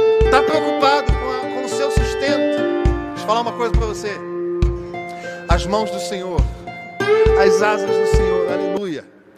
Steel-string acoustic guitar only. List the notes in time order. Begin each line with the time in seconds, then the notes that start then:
Already playing: A4 F5
0.21 D3 G4
0.53 D4
0.82 A4
1.10 D3 G4
1.42 D4
1.71 A4
1.97 D3 G4
2.28 D4
2.57 F4
2.85 D3
3.16 F3
3.46 F3
3.74 D3
4.06 F3
4.65 D3
4.94 F5
5.23 C5
5.52 D3
5.80 F5
6.37 D3
6.67 F5
7.00 A4
7.25 D3 G4
7.59 D4
7.87 A4
8.11 D3
8.19 G4
8.48 D4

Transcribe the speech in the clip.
Está preocupado com, a, com o seu sustento. Deixa eu falar uma coisa para você. As mãos do Senhor, as asas do Senhor, aleluia,